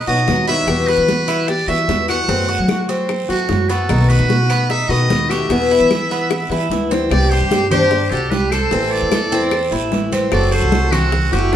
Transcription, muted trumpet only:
0.07 0.45 D#5 medium
0.48 0.89 E5 loud
0.88 1.49 B4 loud
1.48 1.69 D5 medium
1.68 2.08 E5 medium
2.09 2.85 F#5 loud
3.30 3.71 F#4 medium
3.69 4.10 A4 medium
4.09 4.69 B4 loud
4.69 4.91 E5 loud
4.89 5.30 D#5 medium
5.29 6.90 E5 medium
7.11 7.32 D5 medium
7.30 7.70 C5 loud
7.70 8.12 G4 medium
8.10 8.32 A4 medium
8.30 8.52 B4 medium
8.50 8.92 C5 loud
8.91 9.72 D5 medium
10.32 10.53 D5 medium
10.52 10.94 C5 loud
10.92 11.34 F#4 loud
11.33 11.54 G4 medium

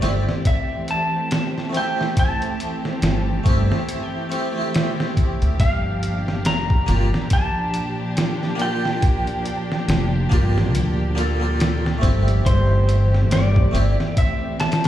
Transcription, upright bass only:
0.02 0.24 G1 medium
3.03 3.41 G1 medium
3.46 3.67 G1 medium
5.42 5.58 D2 medium
5.60 6.45 G1 medium
6.45 6.84 F1 medium
6.89 7.10 G1 medium
9.88 10.27 F1 medium
10.32 10.74 G1 medium
10.74 11.99 D2 loud
12.03 12.41 G1 loud
12.46 13.28 G1 loud
13.31 13.69 G1 medium
13.74 13.96 G1 medium

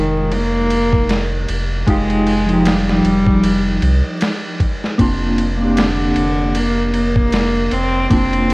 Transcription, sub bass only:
0.00 1.45 F1 medium
1.49 1.84 F1 loud
1.87 3.01 F1 medium
3.04 3.79 F1 medium
3.82 4.02 C2 medium
4.99 6.13 F1 loud
6.16 7.69 F1 medium
7.72 8.07 F1 medium
8.11 8.53 F1 loud

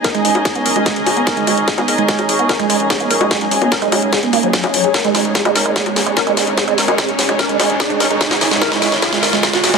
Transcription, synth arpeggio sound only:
0.04 0.07 A#4 loud
0.15 0.19 G#3 loud
0.25 0.29 G#3 loud
0.45 0.50 G#4 medium
0.55 0.60 B3 medium
0.66 0.68 A#4 loud
0.76 0.80 G#3 loud
0.86 0.91 G#3 loud
1.06 1.11 G#4 medium
1.17 1.21 B3 medium
1.27 1.30 A#4 loud
1.37 1.42 G#3 loud
1.47 1.52 G#3 loud
1.68 1.72 G#4 medium
1.78 1.82 B3 medium
1.88 1.91 A#4 loud
1.98 2.03 G#3 loud
2.09 2.13 G#3 loud
2.29 2.33 G#4 medium
2.39 2.44 B3 medium
2.49 2.52 A#4 loud
2.60 2.64 G#3 loud
2.70 2.74 G#3 loud
2.90 2.95 G#4 medium
3.00 3.05 B3 medium
3.11 3.13 A#4 loud
3.21 3.25 G#3 loud
3.31 3.35 G#3 loud
3.51 3.56 G#4 medium
3.62 3.66 B3 medium
3.72 3.74 A#4 loud
3.82 3.86 G#3 loud
3.92 3.97 G#3 loud
4.13 4.17 G#4 medium
4.23 4.27 B3 medium
4.33 4.36 A#3 loud
4.43 4.46 F#3 medium
4.53 4.56 F#3 medium
4.74 4.78 F#3 medium
4.84 4.89 G#4 medium
4.94 4.97 A#4 loud
5.04 5.09 G#3 loud
5.15 5.19 G#3 loud
5.35 5.40 G#4 medium
5.45 5.50 G#3 loud
5.55 5.58 A#4 loud
5.66 5.70 G#3 loud
5.76 5.80 G#3 loud
5.96 6.01 G#4 medium
6.07 6.11 G#3 loud
6.17 6.19 A#4 loud
6.27 6.31 G#3 loud
6.37 6.42 G#3 loud
6.58 6.62 G#4 medium
6.68 6.72 G#3 loud
6.78 6.81 A#4 loud
6.88 6.93 G#3 loud
6.98 7.03 G#3 loud
7.19 7.23 G#4 medium
7.29 7.33 G#3 loud
7.39 7.42 A#4 loud
7.49 7.54 G#3 loud
7.60 7.64 G#3 loud
7.80 7.84 G#4 medium
7.90 7.95 G#3 loud
8.00 8.03 A#4 loud
8.11 8.15 G#3 loud
8.21 8.25 G#3 loud
8.41 8.46 G#4 medium
8.51 8.56 G#3 loud
8.62 8.64 A#4 loud
8.72 8.76 G#3 loud
8.82 8.86 G#3 loud
9.02 9.07 G#4 medium
9.13 9.17 G#3 loud
9.23 9.25 A#4 loud
9.33 9.37 G#3 medium
9.43 9.48 G#3 loud
9.64 9.68 G#4 medium
9.74 9.77 G#3 loud

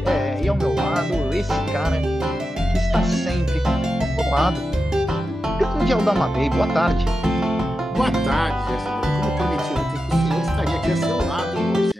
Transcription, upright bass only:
0.00 0.14 G1 medium
0.42 0.86 D2 medium
1.13 1.57 G1 medium
1.85 2.29 D2 medium
2.57 3.01 F1 medium
3.29 3.73 C2 medium
4.00 4.44 C2 medium
4.72 5.03 D2 medium
5.08 5.39 E2 medium
5.44 5.88 F1 medium
6.15 6.60 C2 medium
6.87 7.10 F1 loud
7.23 7.54 C2 medium
7.59 7.90 B1 medium
7.95 8.26 A1 medium
8.31 8.75 G1 medium
9.03 9.48 D2 medium
9.75 10.19 C2 medium
10.47 10.78 D2 medium
10.84 11.14 E2 medium
11.19 11.64 F2 medium

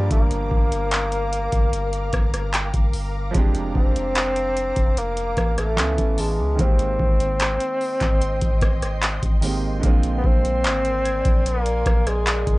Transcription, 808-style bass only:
0.11 0.50 G1 loud
0.51 1.49 G1 loud
1.53 2.11 G1 loud
2.13 2.72 G1 loud
2.74 3.32 G1 loud
3.35 3.74 F1 loud
3.75 4.73 F1 loud
4.77 5.35 F1 loud
5.37 5.80 A1 loud
5.78 5.98 C#2 loud
5.98 6.41 A1 loud
6.39 6.58 C#2 loud
6.59 6.98 G#1 loud
7.00 7.58 G#1 loud
8.01 8.40 G#1 loud
8.42 9.19 G#1 medium
9.23 9.81 G#1 loud
9.84 10.22 A#1 loud
10.24 10.67 A#1 loud
10.65 11.23 G#1 loud
11.25 11.84 A#1 loud
11.86 12.44 A#1 loud
12.47 12.58 G1 loud

